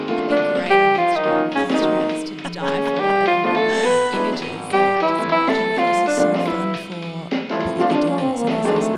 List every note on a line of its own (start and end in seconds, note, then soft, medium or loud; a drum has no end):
0.08 0.36 A#1 medium
0.08 0.52 D3 medium
0.08 0.52 A3 medium
0.08 0.52 A#3 medium
0.08 0.52 C4 medium
0.08 0.52 F4 medium
0.08 kick soft
0.08 ride medium
0.18 snare soft
0.27 0.54 D3 medium
0.27 snare soft
0.31 0.56 D4 loud
0.37 0.65 C2 medium
0.37 kick soft
0.37 hi-hat pedal medium
0.37 ride medium
0.55 snare soft
0.55 ride medium
0.66 0.94 F2 medium
0.66 0.95 G3 medium
0.66 kick soft
0.66 ride medium
0.70 0.95 G4 loud
0.95 1.12 E2 medium
0.95 1.15 F3 medium
0.95 1.17 F4 loud
0.95 kick soft
0.95 hi-hat pedal medium
0.95 ride medium
1.13 1.42 D#3 medium
1.13 1.44 D#4 medium
1.13 muted upright bass stroke soft
1.13 ride soft
1.23 1.52 D#2 medium
1.23 1.41 D#3 medium
1.23 1.41 F#3 medium
1.23 1.41 A#3 medium
1.23 1.41 C#4 medium
1.23 1.41 F4 medium
1.23 kick soft
1.23 ride medium
1.52 1.81 A#2 medium
1.52 1.63 C#3 medium
1.52 1.63 C#4 medium
1.52 kick soft
1.52 hi-hat pedal medium
1.52 ride medium
1.69 2.25 D#3 medium
1.69 snare medium
1.69 ride medium
1.73 2.26 D#4 medium
1.81 2.10 G#2 medium
1.81 1.98 D#3 medium
1.81 1.98 F#3 medium
1.81 1.98 A#3 medium
1.81 1.98 C4 medium
1.81 1.98 F#4 medium
1.99 snare soft
2.09 2.38 F#2 medium
2.09 kick soft
2.09 hi-hat pedal medium
2.09 ride medium
2.38 2.67 F2 medium
2.38 kick soft
2.38 ride medium
2.60 3.00 C#3 medium
2.60 3.01 C#4 medium
2.68 2.96 D#2 loud
2.68 kick soft
2.68 hi-hat pedal medium
2.68 ride medium
2.85 ride soft
2.96 3.06 C#2 medium
2.96 3.26 G3 medium
2.96 3.27 G4 loud
2.96 kick soft
2.96 ride medium
3.06 3.15 C2 medium
3.15 3.25 G#1 medium
3.26 3.54 C2 medium
3.26 3.43 F3 medium
3.26 3.44 F4 loud
3.26 kick soft
3.26 hi-hat pedal medium
3.26 ride medium
3.44 3.54 F3 medium
3.44 3.53 F3 medium
3.44 3.54 A3 medium
3.44 3.54 B3 medium
3.44 3.55 D4 medium
3.44 3.54 F4 medium
3.44 3.56 F4 medium
3.44 ride soft
3.54 3.83 B1 medium
3.54 3.85 A3 medium
3.54 3.87 A4 loud
3.54 kick soft
3.54 ride medium
3.74 snare soft
3.83 3.95 A1 loud
3.83 4.31 B3 medium
3.83 4.32 B4 loud
3.83 kick soft
3.83 hi-hat pedal medium
3.83 ride medium
3.93 4.03 F1 medium
4.03 4.12 D1 medium
4.13 4.41 E1 medium
4.13 4.30 F#3 medium
4.13 4.30 G#3 medium
4.13 4.30 B3 medium
4.13 4.30 D4 medium
4.13 4.30 E4 medium
4.13 kick soft
4.13 ride medium
4.31 snare soft
4.42 4.70 G#1 medium
4.42 kick soft
4.42 hi-hat pedal medium
4.42 ride medium
4.60 kick soft
4.70 4.99 A1 medium
4.70 4.98 G3 medium
4.70 4.99 G4 loud
4.70 kick soft
4.70 ride medium
5.00 5.28 B1 medium
5.00 5.27 E3 medium
5.00 5.28 E4 medium
5.00 kick soft
5.00 hi-hat pedal medium
5.00 ride medium
5.18 5.28 E3 medium
5.18 5.28 G3 medium
5.18 5.28 A3 medium
5.18 5.28 C4 medium
5.18 5.28 E4 medium
5.18 kick medium
5.18 ride soft
5.29 5.39 C2 medium
5.29 5.52 E3 medium
5.29 5.51 E4 loud
5.29 kick soft
5.29 ride medium
5.39 5.49 A1 medium
5.47 5.57 G1 medium
5.47 5.80 A3 medium
5.47 5.80 A4 loud
5.47 snare medium
5.47 ride medium
5.58 5.86 E2 medium
5.58 hi-hat pedal medium
5.76 6.05 F3 medium
5.76 6.06 F4 loud
5.76 snare medium
5.76 ride soft
5.87 6.16 G2 medium
5.87 kick soft
5.87 ride medium
6.05 6.15 D3 medium
6.05 6.17 D4 medium
6.05 ride medium
6.16 6.45 F2 loud
6.16 6.36 D3 medium
6.16 6.45 D3 medium
6.16 6.46 G3 medium
6.16 6.46 A3 medium
6.16 6.46 A#3 medium
6.16 6.38 D4 medium
6.16 6.46 F4 medium
6.16 kick soft
6.16 hi-hat pedal soft
6.34 6.48 F3 medium
6.34 6.49 F4 medium
6.34 snare medium
6.34 ride soft
6.45 6.73 C2 medium
6.45 6.75 E3 medium
6.45 6.75 E4 medium
6.45 kick soft
6.45 snare soft
6.45 ride medium
6.63 kick medium
6.74 7.02 G2 medium
6.74 kick soft
6.74 hi-hat pedal medium
6.74 ride medium
6.92 ride medium
7.02 7.31 F2 medium
7.02 kick soft
7.02 ride medium
7.31 7.60 E2 medium
7.31 kick soft
7.31 snare medium
7.31 hi-hat pedal medium
7.31 ride medium
7.49 7.77 F3 medium
7.49 7.77 G3 medium
7.49 7.78 A3 medium
7.49 7.77 C4 medium
7.49 7.78 E4 medium
7.49 snare soft
7.49 ride soft
7.60 7.89 C2 medium
7.60 kick soft
7.60 ride medium
7.78 8.17 F3 medium
7.78 8.17 G3 medium
7.78 8.17 A3 medium
7.78 8.17 C4 medium
7.78 8.18 D4 medium
7.78 7.93 F4 medium
7.78 snare medium
7.90 8.17 F1 medium
7.90 8.08 D4 medium
7.90 kick soft
7.90 snare medium
7.90 hi-hat pedal medium
7.90 ride medium
8.07 8.21 C#4 medium
8.07 ride soft
8.18 8.46 A1 medium
8.18 8.37 C4 medium
8.18 kick soft
8.18 ride medium
8.36 8.50 A#3 medium
8.47 8.75 C2 loud
8.47 8.67 A3 medium
8.47 kick soft
8.47 snare medium
8.47 hi-hat pedal medium
8.47 ride medium
8.57 snare soft
8.64 8.92 D#3 medium
8.64 8.92 F#3 medium
8.64 8.80 G#3 medium
8.64 8.92 A3 medium
8.64 8.92 C4 medium
8.64 8.93 D4 medium
8.64 snare soft
8.64 ride soft
8.76 8.96 D2 medium
8.76 8.96 A3 medium
8.76 kick soft
8.76 ride medium